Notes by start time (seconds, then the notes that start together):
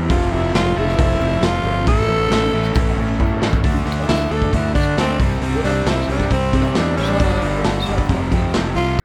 0.09 F1 F2 C3 F3 A3 C4 F4 A4, kick, open hi-hat
0.31 F1 A3 C4 E4 F4
0.54 F1 F3 A3 C4 F4, snare, open hi-hat
0.75 F1 F2 C3 F3 A3 C4 E4 F4
0.97 F1 F3 A3 C4 F4, kick, open hi-hat
1.20 F1 A3 C4 F4
1.41 F1 F3 A3 C4 F4, snare, open hi-hat
1.45 F4
1.63 G1 A3 C4 F4
1.85 A1 A2 E3 A3 B3 C#4 E4 A4, kick, open hi-hat
2.08 A1 A3 C#4 E4
2.30 A1 E3 A3 C#4 E4, snare, open hi-hat
2.53 A1 A2 E3 A3 C#4 E4
2.74 A1 E3 A3 C#4 E4, kick, open hi-hat
2.97 A1 C#4 E4
3.01 A3
3.19 A2 E3 A3 C#4 E4, kick
3.40 A1 A3 C#4 E4, snare
3.53 kick
3.63 D2 D3 A3 D4, kick, open hi-hat
3.85 D2 D3 A3 D4, open hi-hat
4.08 D2 D3 A3 D4 E4, snare, open hi-hat
4.30 D2 D3 A3 D4 A4, open hi-hat
4.42 kick
4.52 D2 D3 A3 D4 E4, kick, open hi-hat
4.73 D3 A3 D4, kick, open hi-hat
4.96 D2 D3 A3 D4, snare, open hi-hat
5.00 C4
5.19 C2 C3 G3 C4, kick, open hi-hat
5.41 C2 C3 G3 C4, open hi-hat
5.64 C2 C3 G3 C4 D4, open hi-hat
5.85 C2 C3 G3 C4, snare, open hi-hat
5.89 E4
6.08 C2 C3 G3 C4 D4, open hi-hat
6.20 kick
6.31 C2 C3 G3 C4, kick, open hi-hat
6.53 C3 G3 C4, kick, open hi-hat
6.75 E2 C3 G3 C4 D4, snare, open hi-hat
6.97 A1 C3 G3 C4 D4, open hi-hat
7.19 G1 G2 D3 G3, kick, open hi-hat
7.42 G1 G2 D3 G3, open hi-hat
7.64 G1 G2 D3 G3, snare, open hi-hat
7.86 F#1 G2 D3 G3, open hi-hat
7.98 kick
8.09 F1 F2 C3 F3, kick, open hi-hat
8.31 F2 C3 F3, kick, open hi-hat
8.54 F1 F2 C3 F3, snare, open hi-hat
8.76 C2 F2 C3 F3 F4, open hi-hat